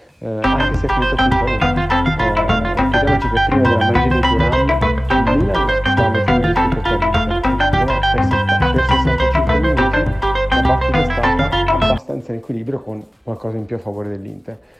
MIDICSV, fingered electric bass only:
0, 0, Header, 1, 2, 480
1, 0, Start_track
1, 0, Tempo, 583431
1, 364, Time_signature, 4, 2, 24, 8
1, 9854, End_track
2, 0, Start_track
2, 0, Title_t, "Fingered electric bass"
2, 0, Program_c, 0, 33
2, 366, Note_on_c, 0, 31, 72
2, 714, Note_off_c, 0, 31, 0
2, 742, Note_on_c, 0, 31, 77
2, 965, Note_off_c, 0, 31, 0
2, 980, Note_on_c, 0, 31, 80
2, 1308, Note_off_c, 0, 31, 0
2, 1326, Note_on_c, 0, 29, 81
2, 1778, Note_off_c, 0, 29, 0
2, 1809, Note_on_c, 0, 29, 86
2, 2260, Note_off_c, 0, 29, 0
2, 2290, Note_on_c, 0, 31, 84
2, 2636, Note_off_c, 0, 31, 0
2, 2665, Note_on_c, 0, 31, 77
2, 2886, Note_off_c, 0, 31, 0
2, 2909, Note_on_c, 0, 43, 77
2, 3233, Note_off_c, 0, 43, 0
2, 3251, Note_on_c, 0, 36, 89
2, 3701, Note_off_c, 0, 36, 0
2, 3725, Note_on_c, 0, 36, 82
2, 4178, Note_off_c, 0, 36, 0
2, 4207, Note_on_c, 0, 31, 81
2, 4554, Note_off_c, 0, 31, 0
2, 4580, Note_on_c, 0, 31, 70
2, 4804, Note_off_c, 0, 31, 0
2, 4816, Note_on_c, 0, 43, 75
2, 5146, Note_off_c, 0, 43, 0
2, 5164, Note_on_c, 0, 29, 86
2, 5617, Note_off_c, 0, 29, 0
2, 5648, Note_on_c, 0, 29, 77
2, 6099, Note_off_c, 0, 29, 0
2, 6120, Note_on_c, 0, 31, 82
2, 6471, Note_off_c, 0, 31, 0
2, 6494, Note_on_c, 0, 31, 84
2, 6721, Note_off_c, 0, 31, 0
2, 6730, Note_on_c, 0, 43, 74
2, 7063, Note_off_c, 0, 43, 0
2, 7081, Note_on_c, 0, 36, 87
2, 7536, Note_off_c, 0, 36, 0
2, 7565, Note_on_c, 0, 36, 79
2, 8018, Note_off_c, 0, 36, 0
2, 8046, Note_on_c, 0, 31, 80
2, 8394, Note_off_c, 0, 31, 0
2, 8415, Note_on_c, 0, 31, 76
2, 8641, Note_off_c, 0, 31, 0
2, 8653, Note_on_c, 0, 36, 74
2, 8985, Note_off_c, 0, 36, 0
2, 9006, Note_on_c, 0, 29, 80
2, 9459, Note_off_c, 0, 29, 0
2, 9482, Note_on_c, 0, 30, 84
2, 9854, Note_off_c, 0, 30, 0
2, 9854, End_track
0, 0, End_of_file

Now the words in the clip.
eh, anche se è finita 5-1. Eh, ricordiamoci che prima della magia di Turam il Milan stava mettendo in difficoltà l'Inter e secondo me per, setta- per 65 minuti la partita è stata abbastanza in equilibrio con qualcosa in più a favore dell'Inter.